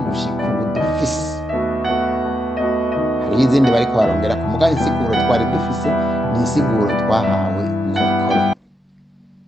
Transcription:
0.00 0.74 E2 soft
0.00 0.28 B2 soft
0.00 0.06 G3 soft
0.00 0.06 B3 soft
0.00 0.06 E4 soft
0.00 0.41 E5 medium
0.00 0.83 F#5 medium
0.00 0.83 G5 medium
0.06 0.40 G3 soft
0.06 0.40 B3 soft
0.06 0.40 E4 soft
0.39 0.81 G3 soft
0.39 0.79 D5 soft
0.76 4.02 D#2 soft
0.76 1.51 D#5 soft
1.18 1.76 D#3 soft
1.49 1.86 A3 soft
1.49 1.86 B3 soft
1.49 1.87 E5 medium
1.54 1.86 F#4 soft
1.84 2.59 F#5 medium
1.89 2.22 A3 soft
1.89 2.22 B3 soft
1.89 2.22 F#4 soft
2.25 2.58 A3 soft
2.57 2.93 A3 soft
2.57 2.93 B3 soft
2.57 2.90 D#5 medium
2.61 2.94 F#4 soft
2.92 3.55 D#3 soft
2.92 3.67 D#5 soft
3.32 3.65 A3 soft
3.32 3.66 B3 soft
3.32 3.66 F#4 soft
3.64 4.05 A3 soft
3.64 4.04 F#5 medium
4.01 7.22 E2 soft
4.01 4.76 E5 medium
4.43 5.01 B2 soft
4.77 5.12 G3 soft
4.77 5.12 B3 soft
4.77 5.13 E4 soft
4.77 5.14 G5 medium
5.13 5.48 G3 soft
5.13 5.49 B3 soft
5.13 5.49 E4 soft
5.13 5.86 F#5 medium
5.52 5.85 G3 soft
5.84 6.19 G3 soft
5.84 6.19 B3 soft
5.84 6.19 E4 soft
5.84 6.91 E5 medium
6.23 6.79 B2 soft
6.58 6.89 G3 soft
6.58 6.89 B3 soft
6.58 6.89 E4 soft
6.89 7.27 G3 soft
6.89 7.26 D5 medium
7.23 8.54 G2 soft
7.23 7.96 E5 medium
7.63 8.19 E3 soft
7.96 8.32 F#5 medium
8.00 8.30 G3 soft
8.00 8.31 B3 soft
8.00 8.30 E4 soft
8.30 8.54 G3 soft
8.30 8.54 G5 medium
8.35 8.54 B3 soft
8.35 8.54 E4 soft

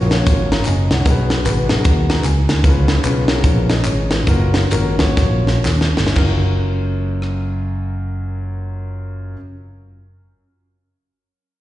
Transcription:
0.00 0.21 A#1 loud
0.11 0.65 A#3 medium
0.11 0.65 C#4 medium
0.11 0.65 F4 medium
0.11 0.66 F#4 medium
0.11 0.52 C#5 loud
0.11 snare loud
0.11 closed hi-hat medium
0.11 tambourine medium
0.26 0.60 G#1 medium
0.26 kick loud
0.26 closed hi-hat loud
0.26 tambourine medium
0.52 0.65 F5 medium
0.52 0.65 A#5 medium
0.52 snare loud
0.52 closed hi-hat medium
0.52 tambourine medium
0.65 0.87 F#1 loud
0.65 0.90 D#5 medium
0.65 0.90 G#5 medium
0.65 clap medium
0.65 closed hi-hat medium
0.65 tambourine loud
0.91 1.03 C2 medium
0.91 1.29 C#5 medium
0.91 1.29 F#5 medium
0.91 snare loud
0.91 closed hi-hat medium
0.91 tambourine medium
1.05 1.39 B1 loud
1.05 1.66 B2 medium
1.05 1.37 B3 medium
1.05 1.37 D#4 medium
1.05 1.37 F#4 medium
1.05 1.38 G#4 medium
1.05 1.12 A#4 medium
1.05 kick loud
1.05 closed hi-hat medium
1.05 tambourine medium
1.11 1.40 B4 loud
1.30 snare loud
1.30 closed hi-hat medium
1.30 tambourine medium
1.45 1.66 G#1 loud
1.45 1.63 B3 medium
1.45 1.64 D#4 medium
1.45 1.63 F#4 medium
1.45 1.63 G#4 medium
1.45 1.64 B4 loud
1.45 clap loud
1.45 closed hi-hat medium
1.45 tambourine loud
1.69 1.83 B1 medium
1.69 2.24 B3 loud
1.69 1.73 D4 medium
1.69 2.24 F#4 medium
1.69 2.24 G#4 medium
1.69 2.24 A#4 loud
1.69 snare loud
1.69 closed hi-hat medium
1.69 tambourine medium
1.75 2.26 D#4 medium
1.84 2.19 D#2 loud
1.84 kick loud
1.84 closed hi-hat loud
1.84 tambourine medium
2.09 2.23 A#5 medium
2.09 snare loud
2.09 closed hi-hat medium
2.09 tambourine medium
2.24 2.45 C#2 loud
2.24 2.48 G#5 medium
2.24 clap medium
2.24 closed hi-hat medium
2.24 tambourine medium
2.49 2.62 D2 loud
2.49 2.63 G#5 medium
2.49 snare loud
2.49 closed hi-hat medium
2.49 tambourine medium
2.63 2.98 C#2 loud
2.63 3.25 C#3 medium
2.63 2.96 B3 medium
2.63 2.96 C#4 medium
2.63 2.96 F4 medium
2.63 2.96 G#4 medium
2.63 2.70 A#4 medium
2.63 kick loud
2.63 closed hi-hat loud
2.63 tambourine medium
2.69 2.99 B4 loud
2.88 snare loud
2.88 closed hi-hat medium
2.88 tambourine medium
3.03 3.38 B1 medium
3.03 3.22 B3 medium
3.03 3.22 C#4 medium
3.03 3.23 F4 medium
3.03 3.23 G#4 medium
3.03 3.23 B4 loud
3.03 clap loud
3.03 closed hi-hat medium
3.03 tambourine loud
3.28 3.84 B3 medium
3.28 3.84 C#4 medium
3.28 3.70 F4 medium
3.28 3.70 G#4 medium
3.28 3.69 A#4 loud
3.28 snare loud
3.28 closed hi-hat medium
3.28 tambourine medium
3.44 3.79 A#1 loud
3.44 kick loud
3.44 closed hi-hat loud
3.44 tambourine medium
3.69 3.85 A#4 medium
3.69 3.85 D#5 medium
3.69 snare loud
3.69 closed hi-hat medium
3.69 tambourine medium
3.84 4.22 G#1 loud
3.84 4.11 G#4 medium
3.84 4.11 C#5 medium
3.84 clap loud
3.84 closed hi-hat medium
3.84 tambourine medium
4.11 4.27 F4 medium
4.11 4.53 B4 medium
4.11 snare loud
4.11 closed hi-hat medium
4.11 tambourine medium
4.27 4.65 F#1 loud
4.27 4.63 A#3 medium
4.27 4.63 C#4 medium
4.27 4.64 F4 medium
4.27 4.64 F#4 medium
4.27 4.64 A#4 loud
4.27 kick loud
4.27 closed hi-hat medium
4.27 tambourine medium
4.54 snare loud
4.54 closed hi-hat medium
4.54 tambourine medium
4.71 5.11 G#1 medium
4.71 4.93 A#3 medium
4.71 4.93 C#4 medium
4.71 4.93 F4 medium
4.71 4.93 F#4 medium
4.71 4.94 A#4 loud
4.71 clap loud
4.71 closed hi-hat medium
4.71 tambourine loud
4.99 5.65 A#3 medium
4.99 5.65 C#4 medium
4.99 5.65 F4 medium
4.99 5.65 F#4 medium
4.99 5.65 C#5 loud
4.99 kick medium
4.99 snare loud
4.99 closed hi-hat medium
4.99 tambourine medium
5.17 5.59 A#1 loud
5.17 kick loud
5.17 snare medium
5.17 tambourine medium
5.47 snare medium
5.47 tambourine medium
5.65 5.93 D#2 medium
5.65 snare medium
5.65 clap medium
5.65 tambourine medium
5.81 snare medium
5.97 6.15 G1 medium
5.97 snare loud
5.97 tambourine medium
6.07 snare loud
6.14 9.35 F#1 loud
6.14 9.35 F#2 medium
6.14 9.32 C#4 medium
6.14 9.33 F4 medium
6.14 9.35 F#4 medium
6.14 kick loud
6.14 clap medium
6.14 crash medium
6.18 9.37 A#4 medium
7.22 cross-stick medium

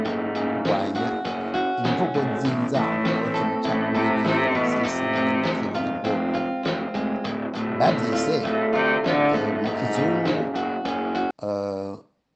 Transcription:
0.00 2.14 A3 medium
0.05 0.24 F#1 medium
0.05 1.55 F#2 medium
0.05 0.96 G#2 medium
0.05 kick loud
0.05 closed hi-hat medium
0.35 0.55 F#1 medium
0.35 1.85 C#3 medium
0.35 closed hi-hat medium
0.65 0.84 F#1 medium
0.65 snare loud
0.65 closed hi-hat medium
0.95 1.14 F#1 medium
0.95 1.52 F#4 medium
0.95 closed hi-hat medium
1.25 1.64 F#1 medium
1.25 1.83 C#4 medium
1.25 kick medium
1.25 closed hi-hat medium
1.54 2.44 F#4 medium
1.54 kick medium
1.54 closed hi-hat medium
1.84 2.04 F#1 medium
1.84 2.45 C#4 medium
1.84 snare loud
1.84 closed hi-hat medium
2.14 2.34 G#1 medium
2.14 2.45 A3 medium
2.14 kick medium
2.14 closed hi-hat medium
2.45 2.64 A1 medium
2.45 3.95 A2 medium
2.45 kick loud
2.45 closed hi-hat medium
2.74 2.94 A1 medium
2.74 3.61 A2 medium
2.74 4.25 E3 medium
2.74 closed hi-hat medium
3.04 3.43 A1 medium
3.04 4.55 C4 medium
3.04 snare loud
3.04 closed hi-hat medium
3.34 3.93 A4 medium
3.34 closed hi-hat medium
3.64 3.85 A1 medium
3.64 3.98 A2 medium
3.64 4.23 E4 medium
3.64 kick medium
3.64 closed hi-hat medium
3.94 4.15 A2 medium
3.94 4.25 C3 medium
3.94 4.85 A4 medium
3.94 kick medium
3.94 closed hi-hat medium
4.24 4.44 A1 medium
4.24 4.57 C3 loud
4.24 4.85 E4 medium
4.24 snare medium
4.24 closed hi-hat medium
4.55 4.74 A1 medium
4.55 4.88 B2 medium
4.55 kick medium
4.55 closed hi-hat medium
4.83 5.04 F1 medium
4.83 6.34 F2 medium
4.83 5.76 C3 medium
4.83 kick loud
4.83 closed hi-hat medium
5.13 5.34 F1 medium
5.13 6.64 C3 medium
5.13 closed hi-hat medium
5.44 5.65 F1 medium
5.44 6.93 G#3 medium
5.44 snare loud
5.44 closed hi-hat medium
5.74 5.94 F1 medium
5.74 6.32 F4 medium
5.74 closed hi-hat medium
6.04 6.43 F1 medium
6.04 6.62 C4 medium
6.04 kick medium
6.04 closed hi-hat medium
6.33 7.24 F4 medium
6.33 kick medium
6.33 closed hi-hat medium
6.63 6.84 F1 medium
6.63 7.24 C4 medium
6.63 snare medium
6.63 closed hi-hat medium
6.94 7.14 F1 medium
6.94 7.25 G#3 medium
6.94 kick medium
6.94 closed hi-hat medium
7.24 7.44 D1 medium
7.24 8.75 D2 medium
7.24 kick loud
7.24 closed hi-hat medium
7.54 7.74 D1 medium
7.54 9.04 A2 medium
7.54 8.41 A2 medium
7.54 closed hi-hat medium
7.83 8.23 D1 medium
7.83 9.33 D3 medium
7.83 snare loud
7.83 closed hi-hat medium
8.13 8.72 F4 medium
8.13 closed hi-hat soft
8.43 8.64 D1 medium
8.43 8.73 A2 medium
8.43 9.04 A3 medium
8.43 kick loud
8.43 closed hi-hat medium
8.73 8.94 D2 medium
8.73 9.03 C3 medium
8.73 9.64 F4 medium
8.73 kick medium
8.73 closed hi-hat medium
9.04 9.24 D1 medium
9.04 9.35 D3 loud
9.04 11.31 A3 medium
9.04 snare loud
9.04 closed hi-hat medium
9.34 9.54 D1 medium
9.34 9.65 A2 medium
9.34 9.65 D3 medium
9.34 kick medium
9.34 closed hi-hat medium
9.64 9.84 F#1 medium
9.64 11.14 F#2 medium
9.64 10.54 G#2 medium
9.64 kick medium
9.64 closed hi-hat medium
9.94 10.13 F#1 medium
9.94 11.31 C#3 medium
9.94 closed hi-hat medium
10.24 10.43 F#1 medium
10.24 snare loud
10.24 closed hi-hat medium
10.53 10.73 F#1 medium
10.53 11.13 F#4 medium
10.53 closed hi-hat medium
10.85 11.23 F#1 medium
10.85 11.31 C#4 medium
10.85 kick loud
10.85 closed hi-hat medium
11.15 11.31 F#4 medium
11.15 kick medium
11.15 closed hi-hat medium

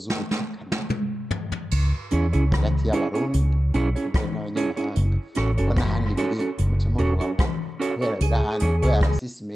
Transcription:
0.10 snare medium
0.31 snare soft
0.72 snare medium
0.90 mid tom medium
1.31 floor tom medium
1.52 floor tom medium
1.71 1.91 C#2 loud
1.71 crash medium
2.11 2.32 E2 medium
2.11 2.25 C#4 medium
2.11 2.26 E4 medium
2.11 2.26 G#4 medium
2.11 2.26 C#5 medium
2.11 closed hi-hat medium
2.33 2.90 C#2 medium
2.33 2.44 C#4 medium
2.33 2.44 E4 medium
2.33 2.43 G#4 medium
2.33 2.43 C#5 medium
2.33 closed hi-hat soft
2.52 kick loud
2.52 cross-stick loud
2.52 closed hi-hat medium
2.93 3.06 C#4 medium
2.93 3.07 E4 medium
2.93 3.07 G#4 medium
2.93 3.07 C#5 medium
2.93 closed hi-hat medium
3.14 3.25 C#4 medium
3.14 3.25 E4 medium
3.14 3.25 G#4 medium
3.14 3.24 C#5 medium
3.14 closed hi-hat soft
3.34 3.71 C#2 loud
3.34 closed hi-hat medium
3.74 3.94 B1 medium
3.74 3.88 C#4 medium
3.74 3.88 E4 medium
3.74 3.88 G#4 medium
3.74 3.89 C#5 medium
3.74 closed hi-hat medium
3.96 4.07 C#4 soft
3.96 4.06 E4 soft
3.96 4.06 G#4 soft
3.96 4.06 C#5 medium
3.96 closed hi-hat soft
4.14 kick loud
4.14 cross-stick loud
4.14 closed hi-hat medium
4.56 4.69 C#4 medium
4.56 4.69 E4 medium
4.56 4.70 G#4 medium
4.56 4.70 C#5 medium
4.56 closed hi-hat medium
4.76 4.87 C#4 soft
4.76 4.87 E4 soft
4.76 4.87 G#4 medium
4.76 4.87 C#5 medium
4.76 closed hi-hat soft
4.96 5.16 F#1 medium
4.96 closed hi-hat medium
5.35 5.57 A1 medium
5.35 5.50 C#4 medium
5.35 5.50 F#4 medium
5.35 5.50 A4 medium
5.35 5.51 C#5 medium
5.35 cross-stick medium
5.35 closed hi-hat medium
5.57 6.14 F#1 medium
5.57 5.69 C#4 medium
5.57 5.68 F#4 medium
5.57 5.68 A4 medium
5.57 5.68 C#5 medium
5.57 closed hi-hat soft
5.77 kick loud
5.77 cross-stick loud
5.77 closed hi-hat medium
6.17 6.31 C#4 medium
6.17 6.31 F#4 medium
6.17 6.32 A4 loud
6.17 6.32 C#5 medium
6.17 closed hi-hat medium
6.39 6.50 C#4 medium
6.39 6.50 F#4 medium
6.39 6.49 A4 medium
6.39 6.49 C#5 medium
6.39 closed hi-hat soft
6.58 6.96 F#1 loud
6.58 closed hi-hat medium
6.98 7.19 E1 medium
6.98 7.12 C#4 medium
6.98 7.12 F#4 medium
6.98 7.13 A4 medium
6.98 7.13 C#5 medium
6.98 closed hi-hat soft
7.20 7.31 C#4 soft
7.20 7.31 F#4 medium
7.20 7.30 A4 medium
7.20 7.30 C#5 medium
7.20 closed hi-hat soft
7.39 kick loud
7.39 cross-stick loud
7.39 closed hi-hat medium
7.79 7.93 C#4 medium
7.79 7.94 F#4 medium
7.79 7.94 A4 medium
7.79 7.94 C#5 medium
7.79 closed hi-hat medium
8.01 8.12 C#4 medium
8.01 8.12 F#4 medium
8.01 8.12 A4 medium
8.01 8.11 C#5 medium
8.01 closed hi-hat soft
8.21 8.40 C#2 loud
8.21 9.19 G#4 loud
8.21 closed hi-hat loud
8.60 8.81 E2 medium
8.60 8.74 C#4 medium
8.60 8.75 E4 medium
8.60 8.75 G#4 medium
8.60 8.75 C#5 medium
8.60 closed hi-hat medium
8.82 9.19 C#2 medium
8.82 8.93 C#4 medium
8.82 8.93 E4 medium
8.82 8.93 G#4 medium
8.82 8.93 C#5 medium
8.82 closed hi-hat medium
9.01 kick loud
9.01 cross-stick loud
9.01 closed hi-hat medium

